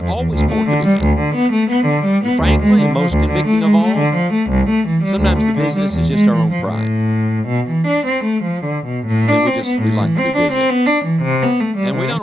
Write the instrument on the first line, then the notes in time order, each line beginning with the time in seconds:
cello
0.01 F2
0.17 E2
0.34 D2
0.51 A3
0.69 D3
0.85 G3
1.02 D2
1.19 D3
1.35 B3
1.52 A3
1.70 B3
1.86 D3
2.04 G3
2.24 B3
2.42 D2
2.62 G#3
2.80 D3
2.97 F3
3.13 D2
3.30 D3
3.47 A3
3.64 G#3
3.81 A3
3.98 D3
4.15 F3
4.33 A3
4.50 C2
4.69 A3
4.87 E3
5.04 G3
5.20 D2
5.39 A3
5.58 D3
5.75 G3
5.93 E2
6.13 G#3
6.31 E3
6.51 F3
6.69 A2
7.47 B2
7.68 E3
7.87 D4
8.06 C4
8.24 A3
8.43 F3
8.64 D3
8.86 B2
9.06 A2
9.28 D4
9.47 C4
9.65 B3
9.81 A2
10.00 E3
10.18 C4
10.36 D4
10.52 C4
10.69 B3
10.86 D4
11.05 E3
11.22 C3
11.42 B3
11.60 A3
11.77 G3
11.95 C3
12.12 E3